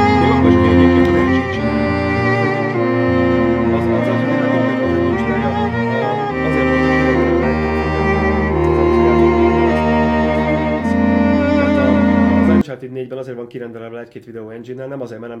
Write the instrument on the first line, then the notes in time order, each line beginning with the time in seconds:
cello
Already playing: F2 G#2 A#3 G#4
0.15 C3
0.42 G#2 C4 F4
0.71 F2
0.99 C2
1.27 F2 G4
1.57 D2 A#2 D4 G4
1.87 F2
2.16 A#2
2.45 D3
2.74 A#2 C4 F4
3.06 F2
3.36 D2
3.64 F2 A#3
3.93 A#2 C4 D#4
4.23 D3 D4
4.52 A#2 D#4
4.82 F2 F4
5.11 D2 A#3 G4
5.42 F2 G#4
5.72 A#2 A#4
6.02 D3 G#4
6.29 D#2 D#3 C4 G4
7.14 F4
7.42 D#3 A#3 G4
7.99 G#3
8.54 A#3 F4
9.69 D#3 D#4
10.82 F2 G#3 A#3 D4
11.36 G#3
11.89 A#3
12.46 G#3 F4